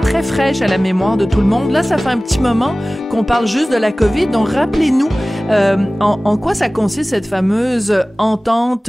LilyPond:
<<
  \new Staff \with { instrumentName = "Steel-string acoustic guitar" } { \time 4/4 \key a \minor \tempo 4 = 85 <c e g e' a'>8 <g e' a'>8 <e g e' a'>8 <g e' a'>8 <c e g e' a'>8 <g e' a'>8 <e g e' a'>8 <g b d' g'>8 | <g, d g b d' g'>8 <g b d' g'>8 <g b d' g'>8 <g b d' g'>8 <g, d g b d' g'>8 <g b d' g'>8 <g b d' g'>8 <a, g c' e' g'>8~ | <a, g c' e' g'>1 | }
  \new Staff \with { instrumentName = "Picked electric bass" } { \clef bass \time 4/4 \key a \minor c,4. c,8 c,4. g,,8 | g,,8 r4. d,4. a,,8~ | a,,1 | }
  \new DrumStaff \with { instrumentName = "Drums" } \drummode { \time 4/4 <hh bd>4 <hh sn>4 <hh bd>8. sn16 <hh sn>8 bd8 | hh4 <hh ss>4 <hh bd>4 <hh ss>8 <bd cymr>8 | r4 r4 r4 r4 | }
>>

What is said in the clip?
très fraîches à la mémoire de tout le monde. Là, ça fait un petit moment qu'on parle juste de la COVID. Donc, rappelez-nous euh, en, en, quoi ça consiste cette fameuse entente